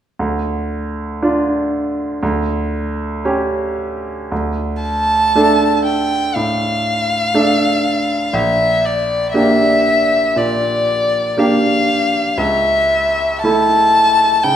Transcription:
0.19 grand piano D2
1.22 grand piano D4 F4
2.23 grand piano D2
3.25 grand piano C#4 G4
4.32 grand piano D2
4.82 violin A5
5.35 grand piano A3 D4 A4
5.86 violin G5
6.35 grand piano A2, violin F5
7.34 grand piano A3 D4 A4
8.33 grand piano A#1, violin E5
8.85 violin D5
9.34 grand piano A#3 D4 G4, violin E5
10.36 grand piano A#2, violin D5
11.37 grand piano A#3 D4 G4, violin F5
12.38 grand piano C#2, violin E5
13.43 grand piano A3 E4 A4, violin A5
14.44 grand piano C#3, violin G5

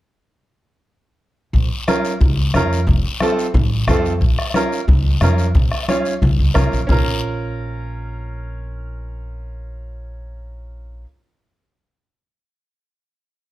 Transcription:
1.53 upright bass A#1, bombo low, long guiro
1.88 upright piano C#4 F4 A#4, bombo rim, high conga, short guiro
2.05 short guiro
2.21 upright bass C#2, bombo low, low conga, long guiro
2.54 upright bass F2, upright piano C#4 F4 A#4, bombo rim, high conga, low conga, short guiro
2.73 short guiro
2.87 upright bass F1, bombo low, low conga, long guiro
3.20 upright piano C4 F4 A4, bombo rim, high conga, short guiro
3.39 short guiro
3.54 upright bass A1, bombo low, high conga, low conga, long guiro
3.87 upright bass F2, upright piano C4 F4 A4, bombo low, bombo rim, high conga, low conga, short guiro
4.05 short guiro
4.21 upright bass A#1, bombo low, long guiro
4.39 bombo rim
4.54 upright piano C#4 F4 A#4, bombo rim, high conga, short guiro
4.72 short guiro
4.88 upright bass C#2, bombo low, high conga, low conga, long guiro
5.21 upright bass F2, upright piano C#4 F4 A#4, bombo rim, high conga, low conga, short guiro
5.38 short guiro
5.55 upright bass A#1, bombo low, low conga, long guiro
5.71 bombo rim
5.88 upright piano C#4 F4 C#5, bombo rim, high conga, short guiro
6.05 short guiro
6.22 upright bass C#2, bombo low, high conga, low conga, long guiro
6.39 upright bass C#2
6.54 upright bass C2, upright piano C#4 F4 A#4, bombo low, bombo rim, high conga, low conga, short guiro
6.72 upright bass A#1, short guiro
6.87 upright bass A#1, upright piano C#4 F4, bombo low, low conga, long guiro
6.91 upright piano A#4

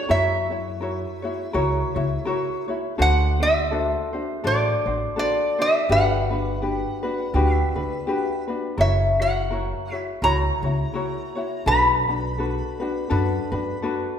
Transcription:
Already playing: resonator guitar played with a steel bar C#5
0.09 upright bass F#2, ukulele E4 F#4 A#4 C#5, resonator guitar played with a steel bar E5
0.50 ukulele E4 F#4 C#5
0.81 ukulele E4 F#4 A#4 C#5
1.22 ukulele E4 F#4 C#5
1.53 upright bass C#2, ukulele E4 F#4 A#4 C#5
1.95 upright bass C#2, ukulele E4 F#4 C#5
2.25 ukulele E4 F#4 A#4 C#5
2.68 ukulele E4 F#4 C#5
2.98 upright bass D2, ukulele D4 F#4 A4 C5, resonator guitar played with a steel bar F#5
3.40 ukulele D4 F#4 C5, resonator guitar played with a steel bar E5
3.71 ukulele D4 F#4 A4 C5
4.13 ukulele D4 F#4 C5
4.44 upright bass A1, ukulele D4 F#4 A4 C5, resonator guitar played with a steel bar D5
4.86 upright bass A1, ukulele D4 F#4 C5
5.16 ukulele D4 F#4 A4 C5, resonator guitar played with a steel bar D5
5.59 ukulele D4 F#4 C5, resonator guitar played with a steel bar E5
5.89 upright bass G1, ukulele D4 F#4 G4 B4, resonator guitar played with a steel bar F#5
6.31 ukulele D4 F#4 B4
6.62 ukulele D4 F#4 G4 B4
7.03 ukulele D4 F#4 B4
7.34 upright bass D2, ukulele D4 F#4 G4 B4
7.54 resonator guitar played with a steel bar E5
7.75 upright bass D2, ukulele D4 F#4 B4
8.07 ukulele D4 F#4 G4 B4
8.48 ukulele D4 F#4 B4
8.77 upright bass F#1, ukulele E4 F#4 A#4 C#5, resonator guitar played with a steel bar E5
9.20 ukulele E4 F#4 C#5, resonator guitar played with a steel bar F#5
9.50 ukulele E4 F#4 A#4 C#5
9.92 ukulele E4 F#4 C#5, resonator guitar played with a steel bar E5
10.22 upright bass C#2, ukulele E4 F#4 A#4 C#5, resonator guitar played with a steel bar A#5
10.63 upright bass C#2, ukulele E4 F#4 C#5
10.94 ukulele E4 F#4 A#4 C#5
11.35 ukulele E4 F#4 C#5
11.66 upright bass B1, ukulele D4 F#4 A4 B4, resonator guitar played with a steel bar B5
12.07 ukulele D4 F#4 B4
12.38 ukulele D4 F#4 A4 B4
12.80 ukulele D4 F#4 B4
13.10 upright bass F#2, ukulele D4 F#4 A4 B4
13.52 upright bass F#2, ukulele D4 F#4 B4
13.82 ukulele D4 F#4 A4 B4

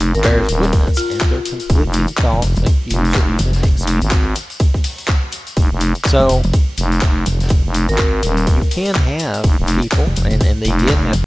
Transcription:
Already playing: fm bass F1
0.00 closed hi-hat, open hi-hat, shaker
0.15 fm bass G#1, marimba A#4, closed hi-hat, shaker
0.24 marimba A#4, kick, snare, clap, closed hi-hat, ride
0.48 fm bass D#1, closed hi-hat, open hi-hat, shaker
0.63 closed hi-hat, shaker
0.72 kick, closed hi-hat, ride, shaker
0.87 kick, closed hi-hat
0.97 marimba F4, open hi-hat, shaker
1.11 closed hi-hat, shaker
1.20 kick, snare, clap, closed hi-hat, ride, shaker
1.45 closed hi-hat, open hi-hat, shaker
1.60 closed hi-hat, shaker
1.70 fm bass F1, kick, closed hi-hat, ride, shaker
1.84 fm bass F1
1.93 closed hi-hat, open hi-hat, shaker
2.07 closed hi-hat, shaker
2.18 kick, snare, clap, closed hi-hat, ride, shaker
2.32 wobble bass F1, closed hi-hat
2.42 wobble bass F1, closed hi-hat, open hi-hat, shaker
2.56 wobble bass F1, closed hi-hat, shaker
2.66 kick, closed hi-hat, ride, shaker
2.90 fm bass F1, closed hi-hat, open hi-hat, shaker
3.05 closed hi-hat, shaker
3.14 fm bass F1, kick, snare, clap, closed hi-hat, ride, shaker
3.39 wobble bass F1, closed hi-hat, open hi-hat, shaker
3.53 snare, closed hi-hat, shaker
3.63 kick, closed hi-hat, ride, shaker
3.78 fm bass F1
3.87 closed hi-hat, open hi-hat, shaker
4.01 fm bass G#1, closed hi-hat, shaker
4.11 kick, snare, clap, closed hi-hat, ride, shaker
4.36 closed hi-hat, open hi-hat, shaker
4.50 closed hi-hat, shaker
4.60 kick, closed hi-hat, ride, shaker
4.74 kick, closed hi-hat
4.84 open hi-hat, shaker
4.98 closed hi-hat, shaker
5.08 kick, snare, clap, closed hi-hat, ride, shaker
5.32 closed hi-hat, open hi-hat, shaker
5.47 closed hi-hat, shaker
5.57 fm bass F1, kick, closed hi-hat, ride, shaker
5.71 fm bass F1
5.81 closed hi-hat, open hi-hat, shaker
5.95 closed hi-hat, shaker
6.05 kick, snare, clap, closed hi-hat, ride, shaker
6.19 wobble bass F1, closed hi-hat
6.29 wobble bass F1, closed hi-hat, open hi-hat, shaker
6.44 wobble bass F1, closed hi-hat, shaker
6.53 kick, closed hi-hat, ride, shaker
6.78 fm bass F1, closed hi-hat, open hi-hat, shaker
6.92 closed hi-hat, shaker
7.01 fm bass F1, kick, snare, clap, closed hi-hat, ride, shaker
7.26 wobble bass F1, closed hi-hat, open hi-hat, shaker
7.40 snare, closed hi-hat, shaker
7.49 closed hi-hat
7.50 kick, closed hi-hat, ride, shaker
7.65 fm bass F1
7.74 closed hi-hat, open hi-hat, shaker
7.88 fm bass G#1, marimba A#4, closed hi-hat, shaker
7.98 marimba A#4, kick, snare, clap, closed hi-hat, ride, shaker
8.23 fm bass D#1, closed hi-hat, open hi-hat, shaker
8.37 closed hi-hat, shaker
8.47 kick, closed hi-hat, ride, shaker
8.61 kick, closed hi-hat
8.71 open hi-hat, shaker
8.85 closed hi-hat, shaker
8.95 kick, snare, clap, closed hi-hat, ride, shaker
9.19 closed hi-hat, open hi-hat, shaker
9.34 closed hi-hat, shaker
9.44 fm bass F1, kick, closed hi-hat, ride, shaker
9.58 fm bass F1
9.67 closed hi-hat, open hi-hat, shaker
9.82 closed hi-hat, shaker
9.92 kick, snare, clap, closed hi-hat, ride, shaker
10.06 wobble bass F1, closed hi-hat
10.16 wobble bass F1, closed hi-hat, open hi-hat, shaker
10.30 wobble bass F1, closed hi-hat, shaker
10.41 kick, closed hi-hat, ride, shaker
10.65 fm bass F1, closed hi-hat, open hi-hat, shaker
10.79 closed hi-hat, shaker
10.89 fm bass F1, kick, snare, clap, closed hi-hat, ride, shaker
11.13 wobble bass F1, closed hi-hat, open hi-hat, shaker

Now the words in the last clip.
bears witness, and their conflicting thoughts accuse or even excuse them. So, you can have people, and, and they did have